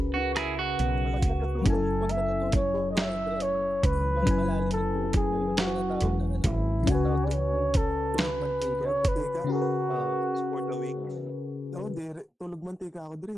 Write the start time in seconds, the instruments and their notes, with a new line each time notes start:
Already playing: fretless electric bass C#2, fm electric piano C#3 C#4 F#4 G#4 A#4 B4
0.14 clean electric guitar F#4
0.36 clean electric guitar E4 G#4, cross-stick, closed hi-hat
0.59 clean electric guitar F#4
0.79 fretless electric bass B1, closed hi-hat
1.17 flugelhorn F4
1.22 fretless electric bass C#2, flugelhorn F#4, kick, closed hi-hat
1.62 fm electric piano F#3 C#4, closed hi-hat
1.66 fretless electric bass F#1, fm electric piano E4, flugelhorn A4, kick
1.70 fm electric piano A4 G#5
2.09 flugelhorn E5, closed hi-hat
2.52 flugelhorn C#5, kick, closed hi-hat
2.91 flugelhorn D#5
2.97 flugelhorn E5, snare, closed hi-hat
3.40 flugelhorn C#5, closed hi-hat
3.83 fretless electric bass C#2, flugelhorn B4, kick, closed hi-hat
4.22 fm electric piano F#3 C#4
4.27 fretless electric bass F#1, fm electric piano E4 G#5, kick, closed hi-hat
4.33 fm electric piano B4
4.71 flugelhorn A4, closed hi-hat
5.13 flugelhorn G#4, kick, closed hi-hat
5.57 flugelhorn F#4, snare, closed hi-hat
6.01 fretless electric bass E1, closed hi-hat
6.44 fretless electric bass G#1, flugelhorn E4, kick, closed hi-hat
6.83 fm electric piano C#3 C#4
6.87 fretless electric bass C#2, fm electric piano F#4, flugelhorn F#4, kick, closed hi-hat
6.91 fm electric piano B4 G#5
7.26 flugelhorn D5
7.31 flugelhorn C#5, closed hi-hat
7.74 flugelhorn A4, kick, closed hi-hat
8.18 flugelhorn B4, snare, closed hi-hat
8.62 closed hi-hat
8.86 flugelhorn C#5
9.05 fretless electric bass G#1, flugelhorn B4, kick, closed hi-hat
9.44 fm electric piano C#3 C#4
9.49 fm electric piano F#4 G#4, flugelhorn F#4
9.55 fm electric piano A#4
9.62 fm electric piano B4